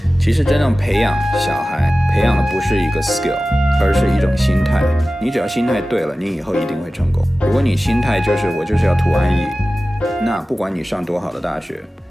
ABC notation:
X:1
M:4/4
L:1/16
Q:1/4=69
K:Fm
V:1 name="Flute"
z4 a4 a6 f2- | f3 d e3 f f4 z4 | z4 a4 a6 f2 |]
V:2 name="Grand piano"
z2 [EFAc] z3 [EFAc] z3 [EFAc] [Ac] z2 [EFAc] z | z2 [DFAc] z3 [DFAc] z3 [DFAc] [Ac] z2 [DFAc] z | z2 [EFAc] z3 [EFAc] z3 [EFAc] [Ac] z2 [EFAc] z |]
V:3 name="Fingered electric bass" clef=bass
F,,,2 G,,,2 A,,,3 z F,,,2 C,, z A,,,2 z2 | D,,2 C,,2 C,, D,, E,, z8 z | F,,,2 G,,,2 A,,,3 z F,,,2 C,, z A,,,2 z2 |]